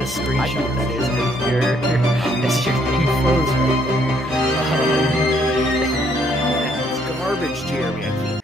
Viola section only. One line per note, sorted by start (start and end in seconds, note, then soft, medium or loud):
0.14 0.23 G#3 medium
0.14 0.22 D4 medium
0.35 0.43 G#3 medium
0.35 0.44 D4 medium
0.56 0.65 G#3 medium
0.56 0.64 D4 medium
0.77 0.85 G#3 medium
0.77 0.85 D4 medium
0.98 1.06 G3 medium
0.98 1.06 D4 medium
1.19 1.28 G3 medium
1.19 1.27 D4 medium
1.40 1.49 G3 medium
1.40 1.48 D4 medium
1.61 1.70 G3 medium
1.61 1.69 D4 medium
1.82 1.90 G3 loud
1.82 1.90 D4 loud
2.03 2.11 G3 medium
2.03 2.12 D4 medium
2.24 2.32 G3 medium
2.24 2.32 D4 medium
2.45 2.54 G3 medium
2.45 2.53 D4 medium
2.66 2.74 G3 loud
2.66 2.74 G4 loud
2.87 2.95 G3 medium
2.87 2.95 G4 medium
3.06 3.14 G3 medium
3.06 3.14 G4 medium
3.27 3.35 G3 loud
3.27 3.35 G4 loud
3.46 3.55 G3 loud
3.46 3.54 G4 loud
3.67 3.75 G3 medium
3.67 3.75 G4 medium
3.88 3.96 G3 medium
3.88 3.96 G4 medium
4.09 4.17 G3 medium
4.09 4.17 G4 medium
4.29 4.68 C4 loud
4.29 4.68 G4 loud
4.71 5.11 C4 loud
4.71 5.11 G4 medium
5.12 5.93 C4 loud
5.12 5.93 G4 loud
5.95 6.78 B3 medium
5.95 6.78 D4 loud
6.78 7.19 C4 medium
6.78 7.19 D#4 medium
7.20 7.60 C4 medium
7.20 7.61 D#4 medium
7.61 8.00 C4 medium
7.61 8.00 D#4 medium
8.04 8.40 C4 medium
8.04 8.40 D#4 medium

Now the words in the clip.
a screenshot that is show. as your Oh. as your thing froze right there. Um, Man, it's a mess. It's garbage, Jeremy. I can't